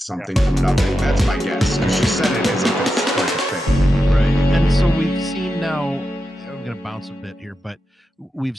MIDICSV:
0, 0, Header, 1, 8, 480
1, 0, Start_track
1, 0, Key_signature, 3, "minor"
1, 0, Tempo, 416667
1, 417, Time_signature, 4, 2, 24, 8
1, 9582, End_track
2, 0, Start_track
2, 0, Title_t, "Synth pluck"
2, 0, Program_c, 0, 84
2, 416, Note_on_c, 0, 73, 99
2, 493, Note_off_c, 0, 73, 0
2, 542, Note_on_c, 0, 66, 63
2, 612, Note_off_c, 0, 66, 0
2, 656, Note_on_c, 0, 66, 60
2, 733, Note_off_c, 0, 66, 0
2, 782, Note_on_c, 0, 66, 66
2, 852, Note_off_c, 0, 66, 0
2, 897, Note_on_c, 0, 71, 104
2, 973, Note_off_c, 0, 71, 0
2, 1022, Note_on_c, 0, 66, 61
2, 1092, Note_off_c, 0, 66, 0
2, 1137, Note_on_c, 0, 66, 65
2, 1213, Note_off_c, 0, 66, 0
2, 1261, Note_on_c, 0, 71, 85
2, 1332, Note_off_c, 0, 71, 0
2, 1376, Note_on_c, 0, 66, 63
2, 1453, Note_off_c, 0, 66, 0
2, 1501, Note_on_c, 0, 68, 99
2, 1572, Note_off_c, 0, 68, 0
2, 1616, Note_on_c, 0, 66, 61
2, 1693, Note_off_c, 0, 66, 0
2, 1741, Note_on_c, 0, 66, 66
2, 1812, Note_off_c, 0, 66, 0
2, 1856, Note_on_c, 0, 69, 87
2, 1933, Note_off_c, 0, 69, 0
2, 1981, Note_on_c, 0, 66, 64
2, 2052, Note_off_c, 0, 66, 0
2, 2096, Note_on_c, 0, 71, 85
2, 2173, Note_off_c, 0, 71, 0
2, 2221, Note_on_c, 0, 66, 61
2, 2292, Note_off_c, 0, 66, 0
2, 2336, Note_on_c, 0, 73, 104
2, 2413, Note_off_c, 0, 73, 0
2, 2461, Note_on_c, 0, 66, 64
2, 2532, Note_off_c, 0, 66, 0
2, 2576, Note_on_c, 0, 66, 67
2, 2653, Note_off_c, 0, 66, 0
2, 2700, Note_on_c, 0, 66, 70
2, 2771, Note_off_c, 0, 66, 0
2, 2816, Note_on_c, 0, 71, 104
2, 2893, Note_off_c, 0, 71, 0
2, 2941, Note_on_c, 0, 66, 62
2, 3012, Note_off_c, 0, 66, 0
2, 3056, Note_on_c, 0, 66, 67
2, 3133, Note_off_c, 0, 66, 0
2, 3181, Note_on_c, 0, 71, 91
2, 3252, Note_off_c, 0, 71, 0
2, 3297, Note_on_c, 0, 66, 64
2, 3373, Note_off_c, 0, 66, 0
2, 3421, Note_on_c, 0, 68, 92
2, 3492, Note_off_c, 0, 68, 0
2, 3537, Note_on_c, 0, 66, 65
2, 3613, Note_off_c, 0, 66, 0
2, 3663, Note_on_c, 0, 66, 66
2, 3732, Note_off_c, 0, 66, 0
2, 3777, Note_on_c, 0, 69, 86
2, 3853, Note_off_c, 0, 69, 0
2, 3903, Note_on_c, 0, 66, 66
2, 3972, Note_off_c, 0, 66, 0
2, 4017, Note_on_c, 0, 69, 90
2, 8234, Note_off_c, 0, 69, 0
2, 9582, End_track
3, 0, Start_track
3, 0, Title_t, "String section"
3, 0, Program_c, 1, 48
3, 417, Note_on_c, 1, 54, 82
3, 418, Note_on_c, 1, 57, 75
3, 418, Note_on_c, 1, 61, 88
3, 3981, Note_off_c, 1, 54, 0
3, 3981, Note_off_c, 1, 57, 0
3, 3981, Note_off_c, 1, 61, 0
3, 4017, Note_on_c, 1, 57, 76
3, 8233, Note_off_c, 1, 57, 0
3, 9582, End_track
4, 0, Start_track
4, 0, Title_t, "Detuned saw bass"
4, 0, Program_c, 2, 39
4, 897, Note_on_c, 2, 30, 93
4, 1358, Note_off_c, 2, 30, 0
4, 2097, Note_on_c, 2, 30, 97
4, 2558, Note_off_c, 2, 30, 0
4, 2577, Note_on_c, 2, 30, 101
4, 3518, Note_off_c, 2, 30, 0
4, 3537, Note_on_c, 2, 30, 98
4, 3998, Note_off_c, 2, 30, 0
4, 9582, End_track
5, 0, Start_track
5, 0, Title_t, "Wobble bass"
5, 0, Program_c, 3, 39
5, 416, Note_on_c, 3, 30, 95
5, 878, Note_off_c, 3, 30, 0
5, 1856, Note_on_c, 3, 30, 91
5, 2078, Note_off_c, 3, 30, 0
5, 4017, Note_on_c, 3, 30, 97
5, 5651, Note_off_c, 3, 30, 0
5, 9582, End_track
6, 0, Start_track
6, 0, Title_t, "Impact"
6, 0, Program_c, 4, 103
6, 4017, Note_on_c, 4, 60, 69
6, 8280, Note_off_c, 4, 60, 0
6, 9582, End_track
7, 0, Start_track
7, 0, Title_t, "Riser"
7, 0, Program_c, 5, 103
7, 417, Note_on_c, 5, 60, 82
7, 4017, Note_off_c, 5, 60, 0
7, 9582, End_track
8, 0, Start_track
8, 0, Title_t, "Drums"
8, 416, Note_on_c, 9, 36, 95
8, 417, Note_on_c, 9, 38, 47
8, 417, Note_on_c, 9, 42, 84
8, 532, Note_off_c, 9, 36, 0
8, 532, Note_off_c, 9, 38, 0
8, 532, Note_off_c, 9, 42, 0
8, 657, Note_on_c, 9, 42, 57
8, 772, Note_off_c, 9, 42, 0
8, 782, Note_on_c, 9, 42, 39
8, 896, Note_off_c, 9, 42, 0
8, 896, Note_on_c, 9, 36, 90
8, 896, Note_on_c, 9, 38, 53
8, 896, Note_on_c, 9, 42, 79
8, 1012, Note_off_c, 9, 36, 0
8, 1012, Note_off_c, 9, 38, 0
8, 1012, Note_off_c, 9, 42, 0
8, 1136, Note_on_c, 9, 42, 55
8, 1252, Note_off_c, 9, 42, 0
8, 1376, Note_on_c, 9, 36, 98
8, 1377, Note_on_c, 9, 38, 56
8, 1377, Note_on_c, 9, 42, 79
8, 1491, Note_off_c, 9, 36, 0
8, 1492, Note_off_c, 9, 38, 0
8, 1492, Note_off_c, 9, 42, 0
8, 1617, Note_on_c, 9, 42, 51
8, 1732, Note_off_c, 9, 42, 0
8, 1856, Note_on_c, 9, 36, 93
8, 1857, Note_on_c, 9, 38, 64
8, 1857, Note_on_c, 9, 42, 81
8, 1972, Note_off_c, 9, 36, 0
8, 1972, Note_off_c, 9, 38, 0
8, 1972, Note_off_c, 9, 42, 0
8, 2222, Note_on_c, 9, 42, 66
8, 2336, Note_on_c, 9, 36, 95
8, 2337, Note_off_c, 9, 42, 0
8, 2337, Note_on_c, 9, 38, 75
8, 2337, Note_on_c, 9, 42, 76
8, 2452, Note_off_c, 9, 36, 0
8, 2452, Note_off_c, 9, 38, 0
8, 2452, Note_off_c, 9, 42, 0
8, 2577, Note_on_c, 9, 38, 83
8, 2577, Note_on_c, 9, 42, 56
8, 2692, Note_off_c, 9, 38, 0
8, 2692, Note_off_c, 9, 42, 0
8, 2702, Note_on_c, 9, 42, 37
8, 2816, Note_on_c, 9, 36, 94
8, 2817, Note_off_c, 9, 42, 0
8, 2817, Note_on_c, 9, 38, 79
8, 2817, Note_on_c, 9, 42, 82
8, 2932, Note_off_c, 9, 36, 0
8, 2932, Note_off_c, 9, 38, 0
8, 2932, Note_off_c, 9, 42, 0
8, 3057, Note_on_c, 9, 38, 83
8, 3057, Note_on_c, 9, 42, 53
8, 3172, Note_off_c, 9, 38, 0
8, 3172, Note_off_c, 9, 42, 0
8, 3296, Note_on_c, 9, 36, 98
8, 3297, Note_on_c, 9, 38, 89
8, 3297, Note_on_c, 9, 42, 77
8, 3412, Note_off_c, 9, 36, 0
8, 3412, Note_off_c, 9, 38, 0
8, 3412, Note_off_c, 9, 42, 0
8, 3422, Note_on_c, 9, 38, 84
8, 3537, Note_off_c, 9, 38, 0
8, 3537, Note_on_c, 9, 38, 94
8, 3537, Note_on_c, 9, 42, 52
8, 3652, Note_off_c, 9, 38, 0
8, 3652, Note_off_c, 9, 42, 0
8, 3662, Note_on_c, 9, 38, 88
8, 3777, Note_off_c, 9, 38, 0
8, 3777, Note_on_c, 9, 36, 98
8, 3777, Note_on_c, 9, 38, 103
8, 3777, Note_on_c, 9, 42, 83
8, 3892, Note_off_c, 9, 36, 0
8, 3892, Note_off_c, 9, 38, 0
8, 3892, Note_off_c, 9, 42, 0
8, 3902, Note_on_c, 9, 38, 88
8, 4017, Note_off_c, 9, 38, 0
8, 4017, Note_on_c, 9, 36, 117
8, 4017, Note_on_c, 9, 49, 89
8, 4132, Note_off_c, 9, 36, 0
8, 4132, Note_off_c, 9, 49, 0
8, 9582, End_track
0, 0, End_of_file